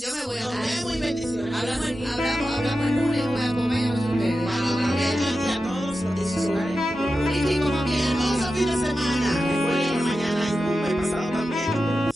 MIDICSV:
0, 0, Header, 1, 3, 480
1, 0, Start_track
1, 0, Key_signature, 3, "major"
1, 0, Tempo, 768246
1, 164, Time_signature, 3, 2, 24, 8
1, 3522, Tempo, 736196
1, 5442, Tempo, 756620
1, 6402, Tempo, 796813
1, 7615, End_track
2, 0, Start_track
2, 0, Title_t, "Cello"
2, 0, Program_c, 0, 42
2, 1365, Note_on_c, 0, 64, 54
2, 1500, Note_on_c, 0, 61, 50
2, 1509, Note_off_c, 0, 64, 0
2, 1614, Note_on_c, 0, 62, 62
2, 1623, Note_off_c, 0, 61, 0
2, 1662, Note_on_c, 0, 61, 53
2, 1671, Note_off_c, 0, 62, 0
2, 1704, Note_on_c, 0, 62, 62
2, 1713, Note_off_c, 0, 61, 0
2, 1985, Note_on_c, 0, 61, 55
2, 1994, Note_off_c, 0, 62, 0
2, 2095, Note_on_c, 0, 59, 62
2, 2104, Note_off_c, 0, 61, 0
2, 2453, Note_off_c, 0, 59, 0
2, 2464, Note_on_c, 0, 57, 56
2, 2598, Note_on_c, 0, 59, 56
2, 2607, Note_off_c, 0, 57, 0
2, 2826, Note_off_c, 0, 59, 0
2, 2829, Note_on_c, 0, 59, 59
2, 3062, Note_on_c, 0, 61, 67
2, 3071, Note_off_c, 0, 59, 0
2, 3188, Note_on_c, 0, 62, 62
2, 3197, Note_off_c, 0, 61, 0
2, 3247, Note_on_c, 0, 61, 58
2, 3256, Note_off_c, 0, 62, 0
2, 3304, Note_on_c, 0, 59, 57
2, 3314, Note_off_c, 0, 61, 0
2, 3347, Note_on_c, 0, 61, 60
2, 3356, Note_off_c, 0, 59, 0
2, 3407, Note_on_c, 0, 57, 65
2, 3417, Note_off_c, 0, 61, 0
2, 3540, Note_on_c, 0, 54, 65
2, 3550, Note_off_c, 0, 57, 0
2, 4259, Note_on_c, 0, 64, 77
2, 4269, Note_off_c, 0, 54, 0
2, 4374, Note_off_c, 0, 64, 0
2, 4386, Note_on_c, 0, 61, 72
2, 4497, Note_on_c, 0, 62, 81
2, 4507, Note_off_c, 0, 61, 0
2, 4580, Note_on_c, 0, 64, 54
2, 4589, Note_off_c, 0, 62, 0
2, 4608, Note_on_c, 0, 62, 86
2, 4618, Note_off_c, 0, 64, 0
2, 4693, Note_on_c, 0, 61, 57
2, 4703, Note_off_c, 0, 62, 0
2, 4725, Note_on_c, 0, 62, 83
2, 4735, Note_off_c, 0, 61, 0
2, 4847, Note_on_c, 0, 61, 74
2, 4856, Note_off_c, 0, 62, 0
2, 4964, Note_on_c, 0, 59, 74
2, 4974, Note_off_c, 0, 61, 0
2, 5311, Note_on_c, 0, 57, 66
2, 5321, Note_off_c, 0, 59, 0
2, 5444, Note_on_c, 0, 59, 66
2, 5454, Note_off_c, 0, 57, 0
2, 5681, Note_off_c, 0, 59, 0
2, 5685, Note_on_c, 0, 59, 67
2, 5920, Note_on_c, 0, 61, 73
2, 5930, Note_off_c, 0, 59, 0
2, 6295, Note_on_c, 0, 59, 65
2, 6304, Note_off_c, 0, 61, 0
2, 6408, Note_on_c, 0, 56, 70
2, 6417, Note_off_c, 0, 59, 0
2, 7135, Note_on_c, 0, 59, 59
2, 7144, Note_off_c, 0, 56, 0
2, 7261, Note_on_c, 0, 64, 60
2, 7270, Note_off_c, 0, 59, 0
2, 7391, Note_on_c, 0, 61, 69
2, 7400, Note_off_c, 0, 64, 0
2, 7615, Note_off_c, 0, 61, 0
2, 7615, End_track
3, 0, Start_track
3, 0, Title_t, "Nylon-string guitar"
3, 0, Program_c, 1, 24
3, 167, Note_on_c, 1, 45, 47
3, 280, Note_on_c, 1, 59, 40
3, 408, Note_on_c, 1, 57, 42
3, 519, Note_off_c, 1, 59, 0
3, 522, Note_on_c, 1, 59, 38
3, 647, Note_on_c, 1, 64, 44
3, 770, Note_off_c, 1, 59, 0
3, 773, Note_on_c, 1, 59, 44
3, 879, Note_off_c, 1, 45, 0
3, 887, Note_on_c, 1, 45, 56
3, 1011, Note_off_c, 1, 59, 0
3, 1014, Note_on_c, 1, 59, 48
3, 1133, Note_off_c, 1, 57, 0
3, 1136, Note_on_c, 1, 57, 45
3, 1250, Note_off_c, 1, 59, 0
3, 1252, Note_on_c, 1, 59, 45
3, 1361, Note_off_c, 1, 64, 0
3, 1363, Note_on_c, 1, 64, 45
3, 1486, Note_off_c, 1, 59, 0
3, 1489, Note_on_c, 1, 59, 34
3, 1600, Note_off_c, 1, 45, 0
3, 1607, Note_on_c, 1, 45, 51
3, 1744, Note_off_c, 1, 59, 0
3, 1746, Note_on_c, 1, 59, 41
3, 1765, Note_off_c, 1, 57, 0
3, 1859, Note_off_c, 1, 64, 0
3, 1861, Note_on_c, 1, 64, 45
3, 1966, Note_off_c, 1, 59, 0
3, 1973, Note_on_c, 1, 59, 41
3, 2095, Note_on_c, 1, 57, 42
3, 2210, Note_off_c, 1, 59, 0
3, 2226, Note_on_c, 1, 59, 40
3, 2327, Note_off_c, 1, 45, 0
3, 2334, Note_on_c, 1, 45, 53
3, 2445, Note_off_c, 1, 59, 0
3, 2453, Note_on_c, 1, 59, 42
3, 2576, Note_off_c, 1, 64, 0
3, 2579, Note_on_c, 1, 64, 47
3, 2685, Note_off_c, 1, 59, 0
3, 2693, Note_on_c, 1, 59, 42
3, 2807, Note_off_c, 1, 57, 0
3, 2809, Note_on_c, 1, 57, 42
3, 2923, Note_off_c, 1, 59, 0
3, 2930, Note_on_c, 1, 59, 41
3, 3045, Note_on_c, 1, 42, 61
3, 3051, Note_off_c, 1, 45, 0
3, 3095, Note_off_c, 1, 59, 0
3, 3157, Note_off_c, 1, 57, 0
3, 3157, Note_on_c, 1, 57, 46
3, 3268, Note_off_c, 1, 64, 0
3, 3271, Note_on_c, 1, 64, 50
3, 3390, Note_off_c, 1, 57, 0
3, 3393, Note_on_c, 1, 57, 45
3, 3508, Note_on_c, 1, 61, 40
3, 3637, Note_off_c, 1, 57, 0
3, 3640, Note_on_c, 1, 57, 43
3, 3756, Note_off_c, 1, 42, 0
3, 3764, Note_on_c, 1, 42, 54
3, 3881, Note_off_c, 1, 57, 0
3, 3884, Note_on_c, 1, 57, 48
3, 3990, Note_off_c, 1, 64, 0
3, 3998, Note_on_c, 1, 64, 54
3, 4126, Note_off_c, 1, 57, 0
3, 4129, Note_on_c, 1, 57, 46
3, 4233, Note_off_c, 1, 61, 0
3, 4241, Note_on_c, 1, 61, 45
3, 4349, Note_off_c, 1, 57, 0
3, 4352, Note_on_c, 1, 57, 47
3, 4455, Note_off_c, 1, 42, 0
3, 4458, Note_on_c, 1, 38, 69
3, 4528, Note_off_c, 1, 64, 0
3, 4530, Note_off_c, 1, 61, 0
3, 4584, Note_off_c, 1, 57, 0
3, 4587, Note_on_c, 1, 57, 50
3, 4703, Note_on_c, 1, 66, 56
3, 4821, Note_off_c, 1, 57, 0
3, 4828, Note_on_c, 1, 57, 46
3, 4936, Note_on_c, 1, 62, 46
3, 5049, Note_off_c, 1, 57, 0
3, 5057, Note_on_c, 1, 57, 45
3, 5169, Note_off_c, 1, 38, 0
3, 5176, Note_on_c, 1, 38, 55
3, 5299, Note_off_c, 1, 57, 0
3, 5307, Note_on_c, 1, 57, 47
3, 5431, Note_off_c, 1, 66, 0
3, 5434, Note_on_c, 1, 66, 51
3, 5534, Note_off_c, 1, 57, 0
3, 5542, Note_on_c, 1, 57, 45
3, 5652, Note_off_c, 1, 62, 0
3, 5660, Note_on_c, 1, 62, 46
3, 5765, Note_off_c, 1, 57, 0
3, 5773, Note_on_c, 1, 57, 41
3, 5901, Note_on_c, 1, 52, 60
3, 5954, Note_off_c, 1, 57, 0
3, 5956, Note_off_c, 1, 38, 0
3, 5957, Note_off_c, 1, 62, 0
3, 6034, Note_on_c, 1, 56, 43
3, 6053, Note_off_c, 1, 66, 0
3, 6154, Note_on_c, 1, 66, 50
3, 6278, Note_off_c, 1, 56, 0
3, 6287, Note_on_c, 1, 56, 40
3, 6401, Note_on_c, 1, 59, 41
3, 6506, Note_off_c, 1, 56, 0
3, 6513, Note_on_c, 1, 56, 38
3, 6632, Note_off_c, 1, 52, 0
3, 6635, Note_on_c, 1, 52, 52
3, 6744, Note_off_c, 1, 56, 0
3, 6751, Note_on_c, 1, 56, 42
3, 6865, Note_off_c, 1, 66, 0
3, 6872, Note_on_c, 1, 66, 46
3, 6985, Note_off_c, 1, 56, 0
3, 6993, Note_on_c, 1, 56, 37
3, 7113, Note_off_c, 1, 59, 0
3, 7116, Note_on_c, 1, 59, 37
3, 7228, Note_off_c, 1, 56, 0
3, 7235, Note_on_c, 1, 56, 40
3, 7355, Note_on_c, 1, 45, 58
3, 7409, Note_off_c, 1, 56, 0
3, 7410, Note_off_c, 1, 66, 0
3, 7474, Note_off_c, 1, 59, 0
3, 7474, Note_on_c, 1, 59, 43
3, 7589, Note_on_c, 1, 64, 48
3, 7615, Note_off_c, 1, 45, 0
3, 7615, Note_off_c, 1, 52, 0
3, 7615, Note_off_c, 1, 59, 0
3, 7615, Note_off_c, 1, 64, 0
3, 7615, End_track
0, 0, End_of_file